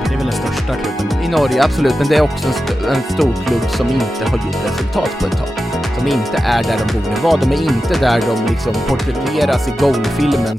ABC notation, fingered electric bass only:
X:1
M:4/4
L:1/16
Q:"Swing 16ths" 1/4=114
K:F#mix
V:1 name="Fingered electric bass" clef=bass
G,,,2 z F,,, z3 G,, z2 G,,, z B,,, z G,,, z | F,,,2 z E,,, z3 F,,2 z F,,, z E,,, A,,, z2 | F,,,2 z E,,, z3 F,, F,,, z A,,, E,, z A,,, z2 | F,,,2 z E,,, z3 F,,2 z F,,, z E,,, A,,, z2 |
F,,,2 z E,,, z3 F,, z2 F,,, z A,,, z F,,, z |]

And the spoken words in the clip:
Ja, det är väl den största klubben i, i Norge, absolut, men det är också en, st- en stor klubb som inte har gjort resultat på ett tag. Som inte Mm. är där de borde vara, de är inte där de liksom porträtteras i goalfilmen